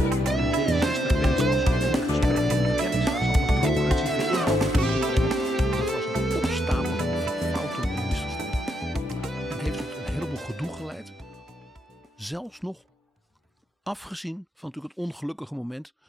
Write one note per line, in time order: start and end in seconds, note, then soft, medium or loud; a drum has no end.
0.00 0.47 C2 medium
0.00 3.59 B2 medium
0.00 2.20 C3 medium
0.00 0.24 G3 medium
0.00 0.87 D4 medium
0.00 3.58 D4 medium
0.00 0.24 E4 medium
0.00 0.87 E4 medium
0.00 2.20 E4 medium
0.00 0.87 G4 medium
0.00 0.24 B4 loud
0.05 0.91 B4 loud
0.12 0.21 C4 medium
0.12 closed hi-hat medium
0.26 0.35 C4 medium
0.26 0.71 E5 loud
0.26 closed hi-hat medium
0.40 muted clean electric guitar stroke soft
0.53 0.63 E4 medium
0.53 closed hi-hat medium
0.67 0.77 E2 medium
0.67 0.84 D5 loud
0.67 closed hi-hat soft
0.82 0.91 D4 medium
0.82 1.40 C5 medium
0.82 snare loud
0.96 closed hi-hat soft
1.10 1.30 D2 loud
1.10 muted clean electric guitar stroke soft
1.10 kick loud
1.10 closed hi-hat medium
1.23 1.35 B3 medium
1.23 1.33 C4 medium
1.23 1.35 G4 medium
1.23 1.35 D5 medium
1.23 kick medium
1.23 closed hi-hat soft
1.37 1.57 C2 medium
1.37 2.00 D4 medium
1.37 2.00 E4 medium
1.37 2.00 G4 medium
1.37 1.45 A4 medium
1.37 1.92 C5 medium
1.37 closed hi-hat medium
1.45 2.04 C5 medium
1.52 closed hi-hat soft
1.66 1.86 B1 medium
1.66 1.78 B3 medium
1.66 1.76 B3 medium
1.66 1.78 G4 medium
1.66 1.78 D5 medium
1.66 kick medium
1.66 closed hi-hat medium
1.80 snare soft
1.80 closed hi-hat soft
1.94 muted clean electric guitar stroke soft
1.94 snare loud
2.08 2.18 D2 medium
2.08 2.49 B3 medium
2.08 2.49 A4 medium
2.08 2.49 D5 loud
2.08 closed hi-hat soft
2.22 2.32 B1 medium
2.22 3.61 A3 medium
2.22 2.32 A3 medium
2.22 3.12 D4 medium
2.22 3.12 F#4 medium
2.22 3.12 A4 medium
2.22 3.12 B4 medium
2.22 2.80 D5 medium
2.22 kick loud
2.22 closed hi-hat medium
2.36 2.46 A#1 medium
2.36 2.46 D4 medium
2.36 closed hi-hat medium
2.50 2.70 B1 loud
2.50 2.60 B3 medium
2.50 closed hi-hat medium
2.65 muted clean electric guitar stroke soft
2.78 2.88 E4 medium
2.78 3.08 E5 loud
2.78 closed hi-hat medium
2.92 3.02 B1 medium
2.92 closed hi-hat soft
3.07 3.16 D4 medium
3.07 3.66 F#5 loud
3.07 snare loud
3.21 3.30 B1 medium
3.34 muted clean electric guitar stroke soft
3.34 kick loud
3.34 closed hi-hat medium
3.49 3.58 C2 medium
3.49 3.58 A3 medium
3.49 3.61 B3 medium
3.49 3.61 A4 medium
3.49 3.61 D5 medium
3.49 kick medium
3.49 closed hi-hat soft
3.62 3.72 D2 loud
3.62 4.73 D3 medium
3.62 4.73 C4 medium
3.62 4.25 E4 medium
3.62 4.74 E4 medium
3.62 4.25 F#4 medium
3.62 4.74 F#4 medium
3.62 4.25 A4 medium
3.62 4.25 C5 medium
3.62 4.44 E5 medium
3.62 closed hi-hat medium
3.76 3.90 D2 loud
3.76 closed hi-hat soft
3.91 4.10 D3 loud
3.91 4.03 A3 medium
3.91 4.00 C4 medium
3.91 4.03 F#4 medium
3.91 4.03 C5 medium
3.91 kick medium
3.91 closed hi-hat medium
4.06 snare soft
4.06 closed hi-hat soft
4.19 muted clean electric guitar stroke soft
4.19 snare medium
4.32 4.72 A3 medium
4.32 4.72 F#4 medium
4.32 4.73 C5 loud
4.32 snare medium
4.46 4.66 G#1 medium
4.46 4.56 D4 medium
4.46 4.67 E4 medium
4.46 4.68 F#4 medium
4.46 4.68 A4 medium
4.46 4.68 C5 medium
4.46 snare medium
4.61 4.70 D4 medium
4.61 snare loud
4.74 4.94 A1 loud
4.74 6.69 A3 medium
4.74 4.84 A3 medium
4.74 6.40 A3 medium
4.74 6.69 C4 medium
4.74 5.06 C4 medium
4.74 5.06 E4 medium
4.74 6.40 G4 medium
4.74 5.06 G4 medium
4.74 8.91 A4 medium
4.74 6.40 C5 medium
4.74 5.06 C5 medium
4.74 kick loud
4.74 crash medium
4.78 5.85 G4 medium
4.89 muted clean electric guitar stroke soft
5.02 5.12 E4 medium
5.02 closed hi-hat medium
5.17 5.26 A1 medium
5.17 5.23 B3 medium
5.17 5.90 E4 medium
5.17 5.90 G4 medium
5.17 5.90 C5 medium
5.17 kick loud
5.17 closed hi-hat soft
5.23 5.93 C4 medium
5.31 5.40 D4 medium
5.31 snare loud
5.45 snare soft
5.45 closed hi-hat soft
5.59 5.78 C2 medium
5.59 muted clean electric guitar stroke soft
5.59 kick medium
5.59 closed hi-hat medium
5.73 5.82 C4 medium
5.73 closed hi-hat soft
5.81 5.87 G#4 medium
5.88 6.44 A4 medium
5.88 closed hi-hat medium
6.15 6.34 C2 medium
6.15 6.24 A3 medium
6.15 6.71 C4 medium
6.15 6.71 E4 medium
6.15 6.72 G4 medium
6.15 6.71 B4 medium
6.15 closed hi-hat medium
6.30 snare soft
6.30 closed hi-hat medium
6.43 6.62 E2 medium
6.43 7.02 B4 medium
6.43 muted clean electric guitar stroke soft
6.43 snare loud
6.58 closed hi-hat soft
6.71 6.91 E2 medium
6.71 8.93 E3 medium
6.71 8.63 F#3 medium
6.71 8.63 G3 medium
6.71 7.27 G3 medium
6.71 6.80 A3 medium
6.71 7.27 D4 medium
6.71 13.68 D4 medium
6.71 8.93 E4 medium
6.71 7.27 F#4 medium
6.71 8.63 B4 medium
6.71 7.28 B4 medium
6.71 kick loud
6.71 closed hi-hat medium
6.85 6.94 B3 medium
6.85 closed hi-hat medium
6.99 7.19 E2 loud
6.99 7.08 E4 medium
6.99 7.86 D5 loud
6.99 closed hi-hat medium
7.13 muted clean electric guitar stroke soft
7.27 7.36 E4 medium
7.27 closed hi-hat medium
7.41 7.51 E2 medium
7.41 8.14 G3 medium
7.41 8.14 D4 medium
7.41 8.14 E4 medium
7.41 8.15 B4 medium
7.41 closed hi-hat soft
7.55 7.64 D4 medium
7.55 snare loud
7.70 snare soft
7.83 8.11 F#2 medium
7.83 8.92 G5 medium
7.83 muted clean electric guitar stroke soft
7.83 kick loud
7.83 closed hi-hat medium
7.97 8.07 B3 medium
7.97 closed hi-hat soft
8.11 8.31 D2 medium
8.11 kick medium
8.11 closed hi-hat medium
8.39 8.49 A3 medium
8.39 8.93 D4 medium
8.39 8.93 E4 medium
8.39 8.94 G4 medium
8.39 8.95 B4 medium
8.39 closed hi-hat medium
8.53 kick medium
8.53 closed hi-hat medium
8.68 muted clean electric guitar stroke soft
8.68 snare loud
8.81 8.91 E2 medium
8.94 9.05 C2 loud
8.94 11.18 C3 medium
8.94 9.05 A3 medium
8.94 10.88 B3 medium
8.94 13.68 B3 medium
8.94 9.51 D4 medium
8.94 9.51 E4 medium
8.94 11.18 E4 medium
8.94 9.51 G4 medium
8.94 10.88 G4 medium
8.94 9.52 B4 loud
8.94 10.88 D5 medium
8.94 kick loud
8.94 closed hi-hat medium
9.09 9.20 B1 medium
9.09 9.19 C4 medium
9.09 closed hi-hat medium
9.23 9.43 C2 loud
9.23 9.33 C4 medium
9.23 10.38 B4 medium
9.23 closed hi-hat medium
9.37 muted clean electric guitar stroke soft
9.51 9.61 E4 medium
9.51 closed hi-hat medium
9.65 9.75 C2 medium
9.65 10.38 D4 medium
9.65 10.38 E4 medium
9.65 10.39 G4 medium
9.65 10.39 B4 medium
9.65 kick loud
9.65 closed hi-hat soft
9.79 9.88 D4 medium
9.79 snare loud
9.94 closed hi-hat soft
10.07 10.27 E2 medium
10.07 muted clean electric guitar stroke soft
10.07 kick medium
10.07 closed hi-hat medium
10.21 10.31 C4 medium
10.21 closed hi-hat soft
10.36 10.66 C5 medium
10.36 closed hi-hat medium
10.49 closed hi-hat soft
10.63 10.83 E2 loud
10.63 10.73 B3 medium
10.63 11.19 D4 medium
10.63 11.20 E4 medium
10.63 11.20 G4 medium
10.63 11.19 B4 medium
10.63 10.93 E5 medium
10.63 closed hi-hat medium
10.78 snare soft
10.78 closed hi-hat soft
10.91 11.11 G2 medium
10.91 11.21 G5 medium
10.91 muted clean electric guitar stroke soft
10.91 snare loud
11.06 closed hi-hat soft
11.19 11.39 B1 medium
11.19 13.69 A3 medium
11.19 11.29 A3 medium
11.19 13.40 B3 medium
11.19 11.26 C#4 medium
11.19 11.76 F#4 medium
11.19 13.40 A4 medium
11.19 11.76 A4 medium
11.19 11.76 B4 medium
11.19 13.40 D5 medium
11.19 13.13 A5 loud
11.19 kick loud
11.19 closed hi-hat medium
11.26 11.79 D4 medium
11.33 11.43 D4 medium
11.33 closed hi-hat medium
11.47 11.67 B1 loud
11.47 11.57 B3 medium
11.47 closed hi-hat medium
11.62 muted clean electric guitar stroke soft
11.75 11.85 E4 medium
11.75 kick medium
11.75 closed hi-hat medium
11.89 11.99 B1 medium
11.89 12.63 D4 medium
11.89 12.63 F#4 medium
11.89 12.63 A4 medium
11.89 12.63 B4 loud
11.89 closed hi-hat soft
12.04 12.13 D4 medium
12.04 snare loud
12.18 closed hi-hat soft
12.32 12.52 D2 medium
12.32 muted clean electric guitar stroke soft
12.32 kick medium
12.32 closed hi-hat medium
12.46 12.55 B3 medium
12.46 closed hi-hat soft
12.60 12.79 B1 medium
12.60 kick medium
12.60 snare medium
12.88 12.97 A3 medium
12.88 13.51 D4 medium
12.88 13.51 F#4 medium
12.88 13.51 A4 medium
12.88 13.51 B4 medium
12.88 high tom medium
13.16 muted clean electric guitar stroke soft
13.16 mid tom medium
13.30 13.40 D2 medium
13.30 mid tom medium
13.43 13.54 A1 medium
13.43 13.53 A3 medium
13.43 floor tom medium
13.57 13.67 A#1 medium
13.57 13.67 D4 medium
13.57 floor tom medium